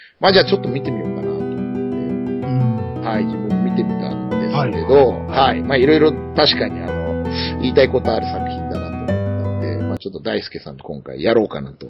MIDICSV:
0, 0, Header, 1, 2, 480
1, 0, Start_track
1, 0, Key_signature, 1, "minor"
1, 0, Tempo, 763359
1, 176, Time_signature, 6, 3, 24, 8
1, 653, Tempo, 699301
1, 2093, Tempo, 752823
1, 2573, Tempo, 832178
1, 3053, Tempo, 719424
1, 4493, Tempo, 762389
1, 5453, Tempo, 696056
1, 6531, End_track
2, 0, Start_track
2, 0, Title_t, "Nylon-string guitar"
2, 0, Program_c, 0, 24
2, 178, Note_on_c, 0, 47, 47
2, 296, Note_on_c, 0, 55, 36
2, 418, Note_on_c, 0, 67, 41
2, 536, Note_on_c, 0, 64, 42
2, 650, Note_off_c, 0, 55, 0
2, 658, Note_on_c, 0, 55, 42
2, 772, Note_off_c, 0, 67, 0
2, 781, Note_on_c, 0, 67, 41
2, 901, Note_on_c, 0, 59, 38
2, 1013, Note_off_c, 0, 55, 0
2, 1021, Note_on_c, 0, 55, 39
2, 1131, Note_off_c, 0, 67, 0
2, 1140, Note_on_c, 0, 67, 44
2, 1247, Note_off_c, 0, 64, 0
2, 1256, Note_on_c, 0, 64, 39
2, 1369, Note_off_c, 0, 55, 0
2, 1377, Note_on_c, 0, 55, 44
2, 1486, Note_off_c, 0, 67, 0
2, 1494, Note_on_c, 0, 67, 47
2, 1582, Note_off_c, 0, 47, 0
2, 1603, Note_on_c, 0, 47, 56
2, 1608, Note_off_c, 0, 59, 0
2, 1608, Note_off_c, 0, 64, 0
2, 1610, Note_off_c, 0, 55, 0
2, 1610, Note_off_c, 0, 67, 0
2, 1726, Note_on_c, 0, 57, 43
2, 1846, Note_on_c, 0, 69, 46
2, 1970, Note_on_c, 0, 63, 48
2, 2089, Note_off_c, 0, 57, 0
2, 2097, Note_on_c, 0, 57, 49
2, 2205, Note_off_c, 0, 69, 0
2, 2213, Note_on_c, 0, 69, 47
2, 2325, Note_on_c, 0, 54, 47
2, 2326, Note_on_c, 0, 75, 75
2, 2444, Note_off_c, 0, 57, 0
2, 2451, Note_on_c, 0, 57, 44
2, 2567, Note_off_c, 0, 69, 0
2, 2575, Note_on_c, 0, 69, 48
2, 2690, Note_off_c, 0, 63, 0
2, 2696, Note_on_c, 0, 63, 47
2, 2799, Note_off_c, 0, 75, 0
2, 2815, Note_off_c, 0, 57, 0
2, 2817, Note_on_c, 0, 71, 64
2, 2821, Note_on_c, 0, 57, 44
2, 2935, Note_off_c, 0, 69, 0
2, 2942, Note_on_c, 0, 69, 47
2, 3027, Note_off_c, 0, 47, 0
2, 3043, Note_off_c, 0, 71, 0
2, 3048, Note_off_c, 0, 69, 0
2, 3053, Note_off_c, 0, 54, 0
2, 3055, Note_off_c, 0, 57, 0
2, 3055, Note_off_c, 0, 63, 0
2, 3055, Note_on_c, 0, 69, 64
2, 3058, Note_on_c, 0, 40, 48
2, 3181, Note_on_c, 0, 59, 37
2, 3306, Note_on_c, 0, 47, 35
2, 3428, Note_on_c, 0, 64, 39
2, 3540, Note_off_c, 0, 59, 0
2, 3548, Note_on_c, 0, 59, 40
2, 3659, Note_off_c, 0, 47, 0
2, 3667, Note_on_c, 0, 47, 38
2, 3760, Note_off_c, 0, 69, 0
2, 3779, Note_off_c, 0, 59, 0
2, 3787, Note_on_c, 0, 59, 39
2, 3788, Note_on_c, 0, 67, 64
2, 3899, Note_off_c, 0, 47, 0
2, 3907, Note_on_c, 0, 47, 37
2, 4012, Note_off_c, 0, 59, 0
2, 4020, Note_on_c, 0, 59, 39
2, 4133, Note_off_c, 0, 64, 0
2, 4141, Note_on_c, 0, 64, 36
2, 4249, Note_off_c, 0, 59, 0
2, 4257, Note_on_c, 0, 59, 40
2, 4363, Note_off_c, 0, 47, 0
2, 4371, Note_on_c, 0, 47, 41
2, 4466, Note_off_c, 0, 67, 0
2, 4468, Note_off_c, 0, 40, 0
2, 4492, Note_off_c, 0, 47, 0
2, 4493, Note_on_c, 0, 40, 53
2, 4494, Note_off_c, 0, 59, 0
2, 4494, Note_on_c, 0, 71, 64
2, 4495, Note_off_c, 0, 64, 0
2, 4610, Note_on_c, 0, 59, 36
2, 4722, Note_off_c, 0, 71, 0
2, 4725, Note_on_c, 0, 69, 66
2, 4728, Note_on_c, 0, 47, 38
2, 4854, Note_on_c, 0, 63, 42
2, 4981, Note_off_c, 0, 59, 0
2, 4989, Note_on_c, 0, 59, 43
2, 5101, Note_off_c, 0, 47, 0
2, 5109, Note_on_c, 0, 47, 38
2, 5208, Note_off_c, 0, 69, 0
2, 5221, Note_off_c, 0, 59, 0
2, 5229, Note_on_c, 0, 59, 42
2, 5229, Note_on_c, 0, 78, 76
2, 5329, Note_off_c, 0, 47, 0
2, 5336, Note_on_c, 0, 47, 40
2, 5441, Note_off_c, 0, 59, 0
2, 5448, Note_on_c, 0, 59, 45
2, 5563, Note_off_c, 0, 63, 0
2, 5572, Note_on_c, 0, 63, 42
2, 5666, Note_off_c, 0, 78, 0
2, 5682, Note_off_c, 0, 59, 0
2, 5689, Note_on_c, 0, 75, 76
2, 5690, Note_on_c, 0, 59, 45
2, 5803, Note_off_c, 0, 47, 0
2, 5811, Note_on_c, 0, 47, 46
2, 5896, Note_off_c, 0, 40, 0
2, 5915, Note_off_c, 0, 75, 0
2, 5920, Note_on_c, 0, 74, 88
2, 5923, Note_on_c, 0, 43, 58
2, 5925, Note_off_c, 0, 63, 0
2, 5926, Note_off_c, 0, 59, 0
2, 5927, Note_off_c, 0, 47, 0
2, 6043, Note_on_c, 0, 59, 42
2, 6169, Note_on_c, 0, 71, 46
2, 6289, Note_on_c, 0, 64, 47
2, 6409, Note_off_c, 0, 59, 0
2, 6417, Note_on_c, 0, 59, 47
2, 6527, Note_off_c, 0, 71, 0
2, 6531, Note_off_c, 0, 43, 0
2, 6531, Note_off_c, 0, 59, 0
2, 6531, Note_off_c, 0, 64, 0
2, 6531, Note_off_c, 0, 74, 0
2, 6531, End_track
0, 0, End_of_file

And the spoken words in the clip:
まあじゃあちょっと見てみようかなと思って、うん。はい、自分も見てみたんですけはいど、はいはい、まあいろいろ確かにあの、言いたいことある作品だなと思ったんで、まあちょっと大輔さんと今回やろうかなと。